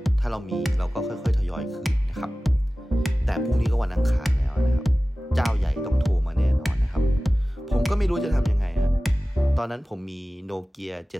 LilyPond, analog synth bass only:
\new Staff \with { instrumentName = "Analog synth bass" } { \clef bass \time 4/4 \key c \minor \tempo 4 = 100 r1 | c,16 r8 bes,,16 r16 c,16 r16 c,16 r8 bes,,8 c,8 b,,8 | c,16 r8 ees,16 r16 bes,,16 r16 c,16 r8 c,8 bes,,8 fis,,8 | g,,16 r8 f,,16 r16 g,,16 r16 g,,16 r8 f,,8 g,,8 des,8 | }